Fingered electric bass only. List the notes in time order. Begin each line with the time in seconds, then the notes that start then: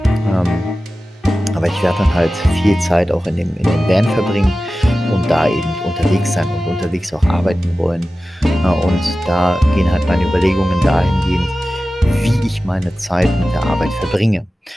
0.05 A2
1.25 G2
2.45 F2
3.63 A2
4.84 A#2
6.03 G#2
7.23 F2
8.42 D#2
9.62 D2
10.82 C2
12.02 G#1
13.22 A#1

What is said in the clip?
Ähm, aber ich werde dann halt viel Zeit auch in dem, in dem Van verbringen und da eben unterwegs sein und unterwegs auch arbeiten wollen. Und da gehen halt meine Überlegungen dahingehend, wie ich meine Zeit mit der Arbeit verbringe.